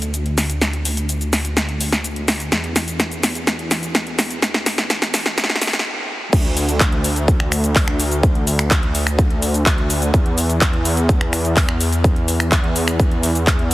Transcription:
Already playing: detuned saw bass D2
0.02 closed hi-hat, cabasa
0.14 closed hi-hat, cabasa
0.26 closed hi-hat
0.38 snare, open hi-hat, cabasa
0.50 closed hi-hat, cabasa
0.62 snare, closed hi-hat, cabasa
0.73 closed hi-hat
0.85 open hi-hat, cabasa
0.97 closed hi-hat, cabasa
1.09 closed hi-hat, cabasa
1.21 closed hi-hat, cabasa
1.33 snare, open hi-hat, cabasa
1.45 closed hi-hat, cabasa
1.57 snare, closed hi-hat, cabasa
1.69 closed hi-hat
1.81 open hi-hat, cabasa
1.92 snare, closed hi-hat, cabasa
2.04 closed hi-hat, cabasa
2.16 closed hi-hat
2.28 snare, open hi-hat, cabasa
2.40 closed hi-hat, cabasa
2.52 detuned saw bass E2, snare, closed hi-hat, cabasa
2.64 closed hi-hat
2.76 snare, open hi-hat, cabasa
2.88 closed hi-hat, cabasa
3.00 snare, closed hi-hat, cabasa
3.12 closed hi-hat, cabasa
3.23 snare, open hi-hat, cabasa
3.35 closed hi-hat, cabasa
3.47 snare, closed hi-hat, cabasa
3.59 closed hi-hat
3.71 snare, open hi-hat, cabasa
3.83 closed hi-hat, cabasa
3.95 snare, closed hi-hat, cabasa
4.07 closed hi-hat
4.19 snare, open hi-hat, cabasa
4.31 closed hi-hat, cabasa
4.42 snare, closed hi-hat, cabasa
4.54 snare, closed hi-hat
4.66 snare, open hi-hat, cabasa
4.78 snare, closed hi-hat, cabasa
4.90 snare, closed hi-hat, cabasa
5.02 snare, closed hi-hat, cabasa
5.14 snare, open hi-hat, cabasa
5.26 snare, closed hi-hat, cabasa
5.38 snare, closed hi-hat, cabasa
5.44 snare
5.50 snare, closed hi-hat
5.56 snare
5.62 snare, open hi-hat, cabasa
5.67 snare
5.73 snare, closed hi-hat, cabasa
5.79 snare
6.33 detuned saw bass D2, kick, closed hi-hat, crash, cabasa
6.45 closed hi-hat
6.57 open hi-hat, cabasa
6.69 closed hi-hat, cabasa
6.80 kick, clap, closed hi-hat, cabasa
6.92 closed hi-hat
7.04 open hi-hat, cabasa
7.16 closed hi-hat, cabasa
7.28 kick, closed hi-hat, cabasa
7.40 finger snap, closed hi-hat
7.52 finger snap, open hi-hat, cabasa
7.64 closed hi-hat, cabasa
7.76 kick, clap, open hi-hat, cabasa
7.88 finger snap
8.00 open hi-hat, cabasa
8.11 closed hi-hat, cabasa
8.23 kick, closed hi-hat, cabasa
8.35 closed hi-hat
8.47 open hi-hat, cabasa
8.59 finger snap, cabasa
8.71 kick, clap, closed hi-hat, cabasa
8.83 closed hi-hat
8.95 open hi-hat, cabasa
9.07 finger snap, cabasa
9.19 kick, closed hi-hat, cabasa
9.30 closed hi-hat
9.42 open hi-hat, cabasa
9.54 closed hi-hat, cabasa
9.66 kick, clap, closed hi-hat, cabasa
9.78 closed hi-hat
9.90 open hi-hat, cabasa
10.02 closed hi-hat, cabasa
10.14 detuned saw bass E2, kick, closed hi-hat, cabasa
10.26 closed hi-hat
10.38 open hi-hat, cabasa
10.50 closed hi-hat, cabasa
10.61 kick, clap, closed hi-hat, cabasa
10.73 closed hi-hat
10.85 open hi-hat, cabasa
10.97 closed hi-hat, cabasa
11.09 kick, closed hi-hat, cabasa
11.21 finger snap, closed hi-hat
11.33 finger snap, open hi-hat, cabasa
11.45 closed hi-hat, cabasa
11.57 kick, clap, open hi-hat, cabasa
11.69 finger snap
11.81 open hi-hat, cabasa
11.92 closed hi-hat, cabasa
12.04 kick, closed hi-hat, cabasa
12.16 closed hi-hat
12.28 open hi-hat, cabasa
12.40 finger snap, closed hi-hat, cabasa
12.52 kick, clap, closed hi-hat, cabasa
12.64 closed hi-hat
12.76 open hi-hat, cabasa
12.88 finger snap, closed hi-hat, cabasa
13.00 kick, closed hi-hat, cabasa
13.12 closed hi-hat
13.23 open hi-hat, cabasa
13.35 closed hi-hat, cabasa
13.47 kick, clap, closed hi-hat, cabasa
13.59 closed hi-hat

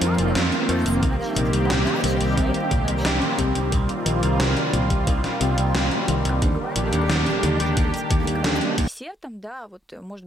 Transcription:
Already playing: analog synth pad D#3 F3 A#3 C4 F4
0.01 picked electric bass F2, synth arpeggio sound F3, closed hi-hat
0.18 picked electric bass F1, closed hi-hat
0.35 picked electric bass F2, synth arpeggio sound F3, snare, closed hi-hat
0.52 closed hi-hat
0.69 picked electric bass F2, synth arpeggio sound A#3, closed hi-hat
0.86 picked electric bass F1, closed hi-hat
1.03 picked electric bass C2, synth arpeggio sound D#3, analog synth pad G3 G4, kick, closed hi-hat
1.36 picked electric bass A#1, synth arpeggio sound C3, closed hi-hat
1.53 picked electric bass C2, closed hi-hat
1.70 picked electric bass C2, synth arpeggio sound A#2, snare, closed hi-hat
1.87 closed hi-hat
2.04 picked electric bass C2, synth arpeggio sound D#3, closed hi-hat
2.21 picked electric bass C2, closed hi-hat
2.37 synth arpeggio sound C3, kick, closed hi-hat
2.54 closed hi-hat
2.71 picked electric bass C2, synth arpeggio sound A#2, kick, closed hi-hat
2.88 picked electric bass C2, closed hi-hat
3.05 picked electric bass C2, synth arpeggio sound D#3, snare, closed hi-hat
3.22 closed hi-hat
3.39 picked electric bass C2, synth arpeggio sound C3, kick, closed hi-hat
3.55 picked electric bass C2, closed hi-hat
3.72 picked electric bass C2, synth arpeggio sound A#2, analog synth pad F4, kick, closed hi-hat
3.89 closed hi-hat
4.06 picked electric bass A#1, synth arpeggio sound D#3, closed hi-hat
4.23 picked electric bass C2, closed hi-hat
4.40 picked electric bass C2, synth arpeggio sound C3, snare, closed hi-hat
4.57 closed hi-hat
4.73 picked electric bass C2, synth arpeggio sound A#2, closed hi-hat
4.90 picked electric bass C2, kick, closed hi-hat
5.07 picked electric bass C2, synth arpeggio sound D#3, kick, closed hi-hat
5.24 snare, closed hi-hat
5.41 picked electric bass C2, synth arpeggio sound C3, closed hi-hat
5.58 picked electric bass C2, closed hi-hat
5.74 picked electric bass C2, synth arpeggio sound A#2, snare, closed hi-hat
5.91 closed hi-hat
6.08 picked electric bass C2, synth arpeggio sound D#3, closed hi-hat
6.25 picked electric bass C2, closed hi-hat
6.42 picked electric bass D#2, synth arpeggio sound D3, analog synth pad D#3 A#3 D4 G4, kick, closed hi-hat
6.76 picked electric bass A#1, synth arpeggio sound A#2, closed hi-hat
6.93 picked electric bass D#2, closed hi-hat
7.09 picked electric bass D#2, synth arpeggio sound D#3, snare, closed hi-hat
7.26 closed hi-hat
7.43 picked electric bass D#2, synth arpeggio sound D3, closed hi-hat
7.60 picked electric bass D#2, closed hi-hat
7.77 picked electric bass D#2, synth arpeggio sound A#2, kick, closed hi-hat
7.94 closed hi-hat
8.11 picked electric bass D#2, synth arpeggio sound D#3, kick, closed hi-hat
8.27 picked electric bass D#2, closed hi-hat
8.44 picked electric bass D#2, synth arpeggio sound D3, snare, closed hi-hat
8.61 closed hi-hat
8.78 picked electric bass D#2, synth arpeggio sound A#2, kick, closed hi-hat

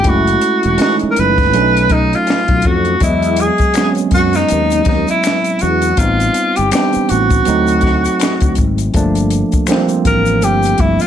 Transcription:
Already playing: tenor saxophone G4
0.04 fretless electric bass F#1, tine electric piano G#3 A3 C#4 E4, kick, closed hi-hat
0.09 tenor saxophone F#4
0.27 closed hi-hat
0.41 closed hi-hat
0.63 fretless electric bass E1, closed hi-hat
0.78 tine electric piano G#3 A3 C#4 D#4, tenor saxophone F#4, snare, closed hi-hat
0.82 finger snap
0.99 muted fretless electric bass stroke, closed hi-hat
1.11 tenor saxophone A#4
1.16 fretless electric bass F#1, tenor saxophone B4, closed hi-hat
1.38 kick, snare, closed hi-hat
1.52 fretless electric bass B1, tine electric piano F#3 A3 C#4 D4, closed hi-hat
1.62 tine electric piano D#4
1.77 closed hi-hat
1.89 tenor saxophone D#4, kick, closed hi-hat
2.13 tenor saxophone F4, closed hi-hat
2.27 finger snap, snare, closed hi-hat
2.48 fretless electric bass B1, kick, closed hi-hat
2.62 kick, closed hi-hat
2.66 fretless electric bass F2, tenor saxophone F#4
2.85 closed hi-hat
3.00 fretless electric bass E2, tine electric piano F#3 G#3 B3 D#5, tenor saxophone E4, kick, closed hi-hat, shaker
3.22 closed hi-hat, shaker
3.36 closed hi-hat, shaker
3.41 tenor saxophone G#4
3.58 muted fretless electric bass stroke, kick, closed hi-hat, shaker
3.74 tine electric piano F#3 G#3 B3 C4, finger snap, snare, closed hi-hat, shaker
3.78 finger snap
3.84 tine electric piano C#4
3.95 closed hi-hat, shaker
4.11 fretless electric bass F#2, tenor saxophone F#4, kick, closed hi-hat, shaker
4.33 tenor saxophone D#4, snare, closed hi-hat, shaker
4.49 fretless electric bass D#2, closed hi-hat, shaker
4.71 closed hi-hat, shaker
4.85 fretless electric bass D#2, tenor saxophone D#4, kick, closed hi-hat
4.90 snare
5.08 tenor saxophone E4, closed hi-hat, shaker
5.24 finger snap, snare, closed hi-hat, shaker
5.27 finger snap
5.44 closed hi-hat, shaker
5.59 fretless electric bass E2, tenor saxophone F#4, closed hi-hat, shaker
5.82 closed hi-hat, shaker
5.97 fretless electric bass A1, tine electric piano G3 B3 C4 D#4, tenor saxophone F4, kick, closed hi-hat, shaker
6.20 closed hi-hat, shaker
6.34 closed hi-hat, shaker
6.56 fretless electric bass G1, tenor saxophone G4, closed hi-hat, shaker
6.72 tine electric piano G3 B3 C4 D4, tenor saxophone G4, finger snap, snare, closed hi-hat, shaker
6.76 finger snap
6.93 muted fretless electric bass stroke, closed hi-hat, shaker
7.09 fretless electric bass A1, tenor saxophone F#4, closed hi-hat, shaker
7.30 kick, closed hi-hat, shaker
7.45 fretless electric bass D2, tine electric piano F#3 A3 C4 D#4, closed hi-hat, shaker
7.67 closed hi-hat, shaker
7.81 kick, closed hi-hat
7.86 snare
8.05 closed hi-hat, shaker
8.20 finger snap, snare, closed hi-hat, shaker
8.23 finger snap
8.40 fretless electric bass D2, kick, closed hi-hat, shaker
8.55 kick, closed hi-hat, shaker
8.60 fretless electric bass G#1
8.78 closed hi-hat, shaker
8.94 fretless electric bass G1, tine electric piano F3 A3 A#3 D4, kick, closed hi-hat, shaker
9.15 closed hi-hat, shaker
9.30 closed hi-hat, shaker
9.52 muted fretless electric bass stroke, kick, closed hi-hat, shaker
9.67 tine electric piano F3 G3 A#3 C4, finger snap, closed hi-hat, shaker
9.72 finger snap, snare
9.89 closed hi-hat, shaker
10.05 fretless electric bass A1, tenor saxophone A#4, kick, closed hi-hat, shaker
10.26 closed hi-hat, shaker
10.42 fretless electric bass G1, tenor saxophone G4, closed hi-hat, shaker
10.63 closed hi-hat, shaker
10.78 fretless electric bass G1, tenor saxophone E4, kick, closed hi-hat
11.00 tenor saxophone F4, closed hi-hat, shaker

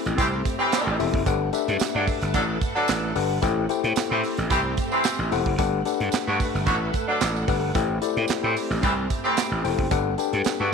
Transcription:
Already playing: string machine A3 C4 G4, tine electric piano C4 E4 G4 A4 G5
0.06 slap bass A1, closed hi-hat, tambourine
0.18 slap bass C2, horn section E3 C4 G4, kick, closed hi-hat, tambourine
0.45 kick, closed hi-hat, tambourine
0.59 horn section E3 C4 G4, tambourine
0.72 snare, clap, closed hi-hat, tambourine
0.87 slap bass A1
0.99 slap bass E1, tine electric piano C4 E4 G4 A4 E5, open hi-hat, tambourine
1.14 slap bass F#1, kick
1.26 slap bass G1, string machine A3 A4 B4 F#5, tine electric piano D4 G4 A4 B4 F#5, kick, closed hi-hat, tambourine
1.53 tine electric piano D4 G4 A4 B4 E5, closed hi-hat, tambourine
1.68 slap bass G2, closed hi-hat, tambourine
1.80 muted slap bass stroke, snare, clap, closed hi-hat, tambourine
1.95 slap bass G2, horn section F#3 D4 A4
2.07 kick, open hi-hat, tambourine
2.21 slap bass G1, closed hi-hat, tambourine
2.34 slap bass A1, horn section F#3 D4 A4, kick, closed hi-hat, tambourine
2.61 kick, closed hi-hat, tambourine
2.76 horn section F#3 D4 A4, tambourine
2.88 slap bass A1, snare, clap, closed hi-hat, tambourine
3.15 slap bass G1, tine electric piano D4 G4 A4 B4 F#5, open hi-hat, tambourine
3.42 slap bass A1, string machine A3 C4 G4, tine electric piano E4 G4 A4 C5 G5, kick, closed hi-hat, tambourine
3.69 tine electric piano E4 G4 A4 C5 G5, closed hi-hat, tambourine
3.84 slap bass A2, closed hi-hat, tambourine
3.96 muted slap bass stroke, snare, clap, closed hi-hat, tambourine
4.10 slap bass A2, horn section E3 C4 G4
4.23 open hi-hat, tambourine
4.37 slap bass A1, closed hi-hat, tambourine
4.50 slap bass C2, horn section E3 C4 G4, kick, closed hi-hat, tambourine
4.77 kick, closed hi-hat, tambourine
4.92 horn section E3 C4 G4, tambourine
5.04 snare, clap, closed hi-hat, tambourine
5.19 slap bass A1, tambourine
5.32 slap bass E1, tine electric piano E4 G4 A4 C5 F#5, open hi-hat, tambourine
5.46 slap bass F#1, kick
5.58 slap bass G1, string machine A3 A4 B4 F#5, tine electric piano D4 G4 A4 B4 F#5, kick, closed hi-hat, tambourine
5.85 tine electric piano D4 G4 A4 B4 F#5, closed hi-hat, tambourine
6.00 slap bass G2, closed hi-hat
6.12 muted slap bass stroke, snare, clap, closed hi-hat, tambourine
6.28 slap bass G2, horn section D3 B3 F#4
6.40 kick, open hi-hat, tambourine
6.55 slap bass G1, tambourine
6.66 slap bass A1, horn section D3 B3 F#4, kick, closed hi-hat, tambourine
6.94 kick, closed hi-hat, tambourine
7.07 horn section F#3 D4 A4
7.21 slap bass A1, snare, clap, closed hi-hat, tambourine
7.36 tambourine
7.48 slap bass G1, tine electric piano D4 G4 A4 B4 F#5, kick, open hi-hat, tambourine
7.75 slap bass A1, string machine A3 C4 G4, tine electric piano E4 G4 A4 C5 G5, kick, closed hi-hat, tambourine
8.02 tine electric piano E4 G4 A4 C5 D5, closed hi-hat, tambourine
8.17 slap bass A2, closed hi-hat
8.28 muted slap bass stroke, snare, clap, closed hi-hat, tambourine
8.43 slap bass A2, horn section E3 C4 G4
8.56 open hi-hat, tambourine
8.70 slap bass A1, tambourine
8.82 slap bass C2, horn section E3 C4 G4, kick, closed hi-hat, tambourine
9.10 kick, closed hi-hat, tambourine
9.24 horn section E3 C4 G4, tambourine
9.37 snare, clap, closed hi-hat, tambourine
9.51 slap bass A1
9.64 slap bass E1, tine electric piano E4 G4 A4 C5 G5, open hi-hat, tambourine
9.79 slap bass F#1, kick
9.91 slap bass G1, string machine G3 D4 A4 B4, tine electric piano D4 G4 A4 B4 F#5, kick, closed hi-hat, tambourine
10.18 tine electric piano D4 G4 A4 B4 G5, closed hi-hat, tambourine
10.33 slap bass G2, closed hi-hat
10.44 muted slap bass stroke, snare, clap, closed hi-hat, tambourine
10.60 slap bass G2, horn section D3 B3 F#4

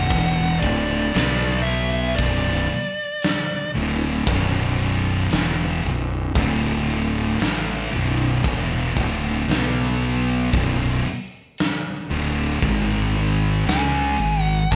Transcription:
Already playing: lead electric guitar F#5
0.09 fingered electric bass E1, distorted electric guitar E2 B2 E3, kick, open hi-hat
0.59 fingered electric bass D1, distorted electric guitar D2 A2 D3, lead electric guitar D5, kick, open hi-hat
1.14 fingered electric bass B1, distorted electric guitar B2 F#3 B3, snare, open hi-hat
1.63 lead electric guitar E5
1.67 open hi-hat
2.16 fingered electric bass B0, distorted electric guitar B1 F#2 B2, lead electric guitar D5, kick, open hi-hat
2.47 snare
2.70 open hi-hat
3.22 snare, open hi-hat
3.74 fingered electric bass D1, distorted electric guitar D2 A2 D3, open hi-hat
4.26 fingered electric bass B0, distorted electric guitar B1 F#2 B2, kick, open hi-hat
4.78 open hi-hat
5.31 fingered electric bass E1, distorted electric guitar E2 B2 E3, snare, open hi-hat
5.83 fingered electric bass B0, distorted electric guitar B1 F#2, open hi-hat
6.35 fingered electric bass D1, distorted electric guitar D2 A2 D3, kick, open hi-hat
6.88 open hi-hat
7.39 fingered electric bass A1, distorted electric guitar A2 E3 A3, snare, open hi-hat
7.92 fingered electric bass B0, distorted electric guitar B1 F#2 B2, open hi-hat
8.44 fingered electric bass E1, distorted electric guitar E2 B2 E3, kick, open hi-hat
8.95 fingered electric bass D1, distorted electric guitar D2 A2 D3, kick, open hi-hat
9.48 fingered electric bass B1, distorted electric guitar B2 F#3 B3, snare, open hi-hat
10.02 open hi-hat
10.53 fingered electric bass B0, distorted electric guitar B1 F#2 B2, kick, open hi-hat
11.06 open hi-hat
11.58 snare, open hi-hat
12.10 fingered electric bass D1, distorted electric guitar D2 A2 D3, open hi-hat
12.62 fingered electric bass G#1, distorted electric guitar G#2 D#3 G#3, kick, open hi-hat
13.15 open hi-hat
13.67 fingered electric bass C#2, distorted electric guitar C#3 G#3 C#4, lead electric guitar G#5, snare, open hi-hat
14.20 fingered electric bass G#1, distorted electric guitar G#2 D#3, open hi-hat
14.43 lead electric guitar F#5
14.72 fingered electric bass B1, distorted electric guitar B2, kick, open hi-hat

